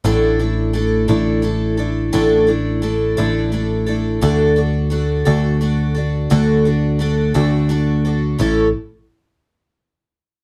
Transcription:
X:1
M:6/8
L:1/8
Q:3/8=58
K:D
V:1 name="Twelve-string acoustic guitar"
[A,,D,A,DEA] [A,DEA] [A,DEA] [A,,D,A,DEA] [A,DEA] [A,DEA] | [A,,D,A,DEA] [A,DEA] [A,DEA] [A,,D,A,DEA] [A,DEA] [A,DEA] | [D,A,DFA] [DFA] [A,DFA] [D,A,DFA] [A,DFA] [DFA] | [D,A,DFA] [DFA] [A,DFA] [D,A,DFA] [A,DFA] [DFA] |
[A,,E,A,CEA] z4 z |]
V:2 name="Picked electric bass" clef=bass
A,,,3 A,,,3 | A,,,3 A,,,3 | D,,3 D,,3 | D,,3 D,,3 |
A,,, z4 z |]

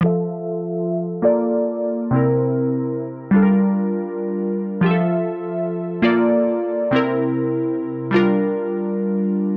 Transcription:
X:1
M:4/4
L:1/8
Q:"Swing 16ths" 1/4=100
K:F
V:1 name="Synth keys"
[F,FAe]4 [B,FAd]3 [C,CEB]- | [C,CEB]3 [G,DFAB]4- [G,DFAB] | [F,FGAe]4 [B,FAd]3 [C,CEB]- | [C,CEB]3 [G,DFB]4- [G,DFB] |]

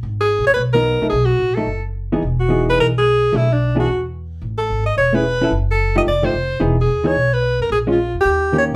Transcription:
X:1
M:4/4
L:1/8
Q:"Swing" 1/4=219
K:Elyd
V:1 name="Alto saxophone"
z G2 c B A3 | G F2 =A2 z3 | z F2 B A G3 | E =D2 F2 z3 |
z =A2 d c B3 | z =A2 d =d =c3 | z G2 c2 B2 A | G ^E2 =G3 c z |]
V:2 name="Hollow-body jazz guitar"
z4 z [F,B,D]2 [F,=A,D] | z3 [F,=A,D] z3 [E,B,DG] | z2 [E,B,DG]3 z3 | [F,=A,=D] z2 [E,B,DG] z4 |
z4 z [=A,CEG] z [F,CE=A] | z3 [^E,=A,D=G] z [=F,A,_EG] z2 | [E,B,DG] z2 [E,B,DG] z4 | z [G,C^E] z4 [D,A,C=G]2 |]
V:3 name="Upright bass" clef=bass
G,,,2- (3G,,, B,,, =A,,, B,,,3 ^B,,, | B,,,2 A,,,2 F,,,4 | E,,,4 B,,,4 | B,,,4 E,,4 |
=A,,,2 G,,,2 E,,,4 | F,,,4 =F,,,2 F,,,2 | E,,,2 D,,2 B,,,3 ^E,, | A,,,3 E,, D,,3 B,,, |]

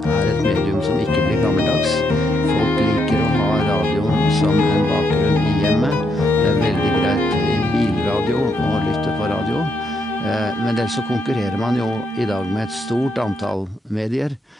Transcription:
X:1
M:4/4
L:1/16
Q:1/4=108
K:Eb
V:1 name="Violin"
B3 c B2 B2 c2 B2 e2 c2 | B3 A F3 E G2 F2 G2 A2 | A3 B A2 A2 B2 A2 e2 _c2 | B3 A G3 F A2 G2 A2 B2 |
G16- | G16 |]
V:2 name="Grand piano"
(3E,,2 B,,2 E2 (3G2 _d2 G2 (3E,,2 B,,2 E2 (3G2 d2 G2 | (3E,,2 E,2 E2 (3A2 c2 A2 (3E,,2 E,2 E2 (3A2 c2 A2 | (3E,,2 E,2 E2 (3A2 _c2 A2 (3E,,2 E,2 E2 (3A2 c2 A2 | (3E,,2 B,,2 D2 (3A2 B2 A2 (3E,,2 B,,2 D2 (3A2 B2 A2 |
[E,,E,B,EBe]16- | [E,,E,B,EBe]16 |]
V:3 name="Cello"
z8 C4 B,4 | C12 B,4 | A,4 _C4 B,4 A,4 | B,4 C4 B,4 A,2 z2 |
B,16- | B,16 |]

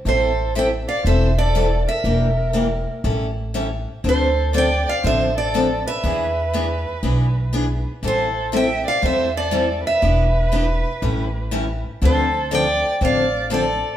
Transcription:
X:1
M:4/4
L:1/8
Q:"Swing" 1/4=120
K:Am
V:1 name="Steel-string acoustic guitar"
c2 g f e d2 e- | e6- e z | c2 g f e d2 e- | e6- e z |
c2 g f e d2 e- | e6- e z | c2 g2 f2 d2 |]
V:2 name="Violin"
A2 e d c A2 _B- | _B4 z4 | A2 d d c A2 B- | B6- B z |
A2 e d c A2 B- | B6- B z | A2 d2 d2 A2 |]
V:3 name="Steel-string acoustic guitar"
[E,G,CEA] z [E,G,CEA] z [E,G,CEA] z [E,G,CEA] z | [E,_B,DG] z [E,B,DG] z [E,G,^CEA] z [E,G,CEA] z | [D,F,CDA] z [D,F,CDA] z [D,F,CDA] z [D,F,CDA] z | [E,B,D^G] z [E,B,DG] z [E,B,DG] z [E,B,DG] z |
[E,G,CEA] z [E,G,CEA] z [E,G,CEA] z [E,G,CEA] z | [E,B,DG] z [E,B,DG] z [E,G,^CEA] z [E,G,CEA] z | [D,F,CDA] z [D,F,CDA] z [D,F,CDA] z [D,F,CDA] z |]
V:4 name="Upright bass" clef=bass
A,,,4 E,,,4 | E,,,4 A,,,4 | D,,4 A,,,4 | E,,4 B,,,4 |
A,,,4 E,,4 | E,,,4 A,,,4 | D,,4 A,,,4 |]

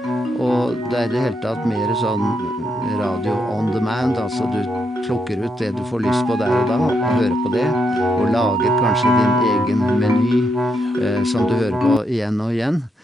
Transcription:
X:1
M:7/4
L:1/16
Q:1/4=140
K:B
V:1 name="Flute"
c4 z2 d6 f4 a4 b4 a4 | f24 z4 | d2 g6 f2 g2 a2 g2 f4 g2 a6 | b2 b4 z16 z6 |]
V:2 name="Marimba"
B,2 D2 B,2 F2 B,2 F4 A,2 F4 B,2 F4 B,2 | F2 B4 F2 B,2 F2 B,2 F2 B,2 F4 z2 B,4 | B,4 F2 B,2 F2 B,4 F2 B,2 F2 B,4 F4 | B,2 F4 B,2 F2 B,2 F4 B,2 F2 B,2 F4 C2 |]
V:3 name="Bass clarinet" clef=bass
B,,2 z2 A,,2 z A,,3 B,,2 z2 D,2 z B,,3 A,,2 z2 B,,3 G,- | G,2 A,,3 D,2 z2 F,,2 z B,,3 F,,2 z2 F,,2 z B,,2 z B,,2 z | B,,2 z2 B,,2 z F,, z B,,2 z3 B,,4 F,,4 G,, z B,,2 B,,2 | B,,4 G,,2 z B,,2 G,,2 z3 B,,2 z6 F,, B,, z B,,3 |]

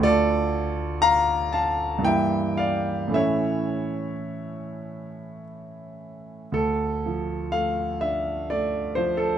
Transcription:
X:1
M:3/4
L:1/16
Q:1/4=59
K:Dm
V:1 name="Grand piano"
[Ad]4 [fb]2 [fa]2 [eg]2 [df]2 | [^ce]8 z4 | A4 f2 e2 d2 c A |]
V:2 name="Grand piano" clef=bass
[D,,D,A,F]8 [G,,E,B,E]4 | [A,,E,A,^C]12 | D,,2 F,2 A,2 D2 A,2 F,2 |]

